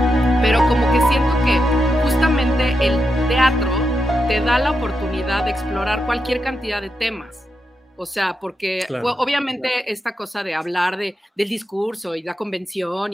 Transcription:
0, 0, Header, 1, 5, 480
1, 0, Start_track
1, 0, Tempo, 869565
1, 1533, Time_signature, 4, 2, 24, 8
1, 6344, End_track
2, 0, Start_track
2, 0, Title_t, "Synth texture"
2, 0, Program_c, 0, 99
2, 0, Note_on_c, 0, 80, 78
2, 5386, Note_off_c, 0, 80, 0
2, 6344, End_track
3, 0, Start_track
3, 0, Title_t, "Felt piano"
3, 0, Program_c, 1, 0
3, 0, Note_on_c, 1, 78, 90
3, 326, Note_on_c, 1, 82, 103
3, 343, Note_off_c, 1, 78, 0
3, 568, Note_on_c, 1, 83, 83
3, 577, Note_off_c, 1, 82, 0
3, 1028, Note_off_c, 1, 83, 0
3, 1061, Note_on_c, 1, 75, 78
3, 1544, Note_on_c, 1, 73, 71
3, 1551, Note_off_c, 1, 75, 0
3, 1997, Note_off_c, 1, 73, 0
3, 2258, Note_on_c, 1, 77, 105
3, 2497, Note_on_c, 1, 75, 86
3, 2502, Note_off_c, 1, 77, 0
3, 2976, Note_on_c, 1, 78, 110
3, 2989, Note_off_c, 1, 75, 0
3, 3459, Note_on_c, 1, 71, 85
3, 3469, Note_off_c, 1, 78, 0
3, 4874, Note_off_c, 1, 71, 0
3, 6344, End_track
4, 0, Start_track
4, 0, Title_t, "Ambient pad"
4, 0, Program_c, 2, 92
4, 0, Note_on_c, 2, 47, 66
4, 0, Note_on_c, 2, 59, 78
4, 0, Note_on_c, 2, 63, 89
4, 0, Note_on_c, 2, 71, 73
4, 0, Note_on_c, 2, 73, 70
4, 5365, Note_off_c, 2, 73, 0
4, 5367, Note_off_c, 2, 63, 0
4, 5370, Note_off_c, 2, 47, 0
4, 5372, Note_off_c, 2, 59, 0
4, 5374, Note_off_c, 2, 71, 0
4, 6344, End_track
5, 0, Start_track
5, 0, Title_t, "Sub bass"
5, 0, Program_c, 3, 38
5, 0, Note_on_c, 3, 35, 69
5, 5350, Note_off_c, 3, 35, 0
5, 6344, End_track
0, 0, End_of_file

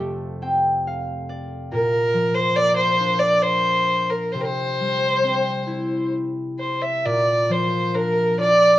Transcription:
0, 0, Header, 1, 3, 480
1, 0, Start_track
1, 0, Tempo, 864553
1, 952, Time_signature, 3, 2, 24, 8
1, 1913, Tempo, 892857
1, 4783, End_track
2, 0, Start_track
2, 0, Title_t, "Fiddle"
2, 0, Program_c, 0, 110
2, 960, Note_on_c, 0, 70, 89
2, 1304, Note_on_c, 0, 72, 86
2, 1312, Note_off_c, 0, 70, 0
2, 1422, Note_on_c, 0, 74, 98
2, 1431, Note_off_c, 0, 72, 0
2, 1532, Note_off_c, 0, 74, 0
2, 1535, Note_on_c, 0, 72, 92
2, 1775, Note_on_c, 0, 74, 84
2, 1783, Note_off_c, 0, 72, 0
2, 1898, Note_on_c, 0, 72, 90
2, 1907, Note_off_c, 0, 74, 0
2, 2265, Note_on_c, 0, 70, 70
2, 2273, Note_off_c, 0, 72, 0
2, 2385, Note_on_c, 0, 72, 70
2, 2393, Note_off_c, 0, 70, 0
2, 2432, Note_on_c, 0, 70, 55
2, 2440, Note_off_c, 0, 72, 0
2, 2452, Note_on_c, 0, 72, 91
2, 2460, Note_off_c, 0, 70, 0
2, 3345, Note_off_c, 0, 72, 0
2, 3605, Note_on_c, 0, 72, 61
2, 3728, Note_on_c, 0, 76, 58
2, 3736, Note_off_c, 0, 72, 0
2, 3856, Note_on_c, 0, 74, 74
2, 3864, Note_off_c, 0, 76, 0
2, 4100, Note_on_c, 0, 72, 72
2, 4108, Note_off_c, 0, 74, 0
2, 4334, Note_on_c, 0, 70, 80
2, 4343, Note_off_c, 0, 72, 0
2, 4567, Note_off_c, 0, 70, 0
2, 4577, Note_on_c, 0, 74, 87
2, 4783, Note_off_c, 0, 74, 0
2, 4783, End_track
3, 0, Start_track
3, 0, Title_t, "Harp"
3, 0, Program_c, 1, 46
3, 0, Note_on_c, 1, 41, 47
3, 0, Note_on_c, 1, 48, 44
3, 0, Note_on_c, 1, 57, 45
3, 0, Note_on_c, 1, 67, 46
3, 118, Note_off_c, 1, 67, 0
3, 233, Note_on_c, 1, 60, 47
3, 236, Note_on_c, 1, 79, 59
3, 484, Note_on_c, 1, 77, 54
3, 718, Note_on_c, 1, 74, 57
3, 954, Note_on_c, 1, 46, 51
3, 980, Note_off_c, 1, 41, 0
3, 980, Note_off_c, 1, 48, 0
3, 988, Note_off_c, 1, 57, 0
3, 1098, Note_off_c, 1, 79, 0
3, 1186, Note_on_c, 1, 53, 46
3, 1408, Note_off_c, 1, 77, 0
3, 1424, Note_on_c, 1, 58, 51
3, 1666, Note_on_c, 1, 62, 50
3, 1743, Note_off_c, 1, 74, 0
3, 1899, Note_off_c, 1, 60, 0
3, 2395, Note_on_c, 1, 48, 53
3, 2418, Note_off_c, 1, 46, 0
3, 2418, Note_off_c, 1, 53, 0
3, 2645, Note_on_c, 1, 55, 41
3, 2872, Note_on_c, 1, 60, 52
3, 3108, Note_on_c, 1, 64, 47
3, 3168, Note_off_c, 1, 58, 0
3, 3179, Note_off_c, 1, 62, 0
3, 3852, Note_on_c, 1, 46, 50
3, 3867, Note_off_c, 1, 48, 0
3, 3867, Note_off_c, 1, 55, 0
3, 4088, Note_on_c, 1, 53, 48
3, 4121, Note_off_c, 1, 64, 0
3, 4332, Note_on_c, 1, 62, 51
3, 4485, Note_off_c, 1, 60, 0
3, 4568, Note_on_c, 1, 65, 50
3, 4783, Note_off_c, 1, 46, 0
3, 4783, Note_off_c, 1, 53, 0
3, 4783, Note_off_c, 1, 62, 0
3, 4783, Note_off_c, 1, 65, 0
3, 4783, End_track
0, 0, End_of_file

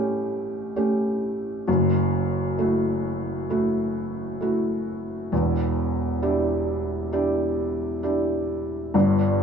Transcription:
0, 0, Header, 1, 2, 480
1, 0, Start_track
1, 0, Tempo, 907716
1, 886, Time_signature, 4, 2, 24, 8
1, 4983, End_track
2, 0, Start_track
2, 0, Title_t, "Felt piano"
2, 0, Program_c, 0, 0
2, 0, Control_c, 0, 64, 127
2, 0, Note_on_c, 0, 33, 68
2, 0, Note_on_c, 0, 45, 74
2, 0, Note_on_c, 0, 57, 50
2, 0, Note_on_c, 0, 61, 46
2, 0, Note_on_c, 0, 67, 55
2, 390, Note_off_c, 0, 57, 0
2, 390, Note_off_c, 0, 67, 0
2, 391, Note_off_c, 0, 61, 0
2, 403, Note_on_c, 0, 57, 45
2, 405, Note_on_c, 0, 61, 38
2, 406, Note_on_c, 0, 67, 49
2, 866, Note_off_c, 0, 33, 0
2, 866, Note_off_c, 0, 45, 0
2, 870, Note_off_c, 0, 57, 0
2, 871, Note_off_c, 0, 61, 0
2, 872, Note_off_c, 0, 67, 0
2, 887, Note_on_c, 0, 42, 72
2, 889, Note_on_c, 0, 30, 65
2, 893, Control_c, 0, 64, 0
2, 988, Control_c, 0, 64, 127
2, 1367, Note_on_c, 0, 57, 49
2, 1368, Note_on_c, 0, 64, 43
2, 1375, Note_on_c, 0, 66, 49
2, 1831, Note_off_c, 0, 57, 0
2, 1832, Note_off_c, 0, 64, 0
2, 1836, Note_off_c, 0, 66, 0
2, 1851, Note_on_c, 0, 57, 48
2, 1852, Note_on_c, 0, 64, 45
2, 1857, Note_on_c, 0, 66, 51
2, 2319, Note_off_c, 0, 57, 0
2, 2319, Note_off_c, 0, 64, 0
2, 2322, Note_off_c, 0, 66, 0
2, 2330, Note_on_c, 0, 57, 41
2, 2337, Note_on_c, 0, 64, 36
2, 2339, Note_on_c, 0, 66, 49
2, 2794, Note_off_c, 0, 42, 0
2, 2795, Note_off_c, 0, 30, 0
2, 2800, Note_off_c, 0, 57, 0
2, 2803, Note_off_c, 0, 64, 0
2, 2804, Note_off_c, 0, 66, 0
2, 2814, Note_on_c, 0, 40, 69
2, 2817, Note_on_c, 0, 28, 69
2, 2820, Control_c, 0, 64, 0
2, 2928, Control_c, 0, 64, 127
2, 3291, Note_on_c, 0, 62, 50
2, 3292, Note_on_c, 0, 64, 42
2, 3294, Note_on_c, 0, 67, 47
2, 3757, Note_off_c, 0, 62, 0
2, 3758, Note_off_c, 0, 64, 0
2, 3759, Note_off_c, 0, 67, 0
2, 3767, Note_on_c, 0, 64, 41
2, 3769, Note_on_c, 0, 62, 46
2, 3772, Note_on_c, 0, 67, 55
2, 4234, Note_off_c, 0, 62, 0
2, 4234, Note_off_c, 0, 64, 0
2, 4236, Note_off_c, 0, 67, 0
2, 4247, Note_on_c, 0, 62, 43
2, 4250, Note_on_c, 0, 64, 39
2, 4251, Note_on_c, 0, 67, 46
2, 4708, Note_off_c, 0, 40, 0
2, 4709, Note_off_c, 0, 28, 0
2, 4712, Note_off_c, 0, 62, 0
2, 4714, Note_off_c, 0, 64, 0
2, 4714, Note_off_c, 0, 67, 0
2, 4729, Note_on_c, 0, 43, 73
2, 4731, Note_on_c, 0, 31, 68
2, 4736, Control_c, 0, 64, 0
2, 4845, Control_c, 0, 64, 127
2, 4983, Note_off_c, 0, 31, 0
2, 4983, Note_off_c, 0, 43, 0
2, 4983, End_track
0, 0, End_of_file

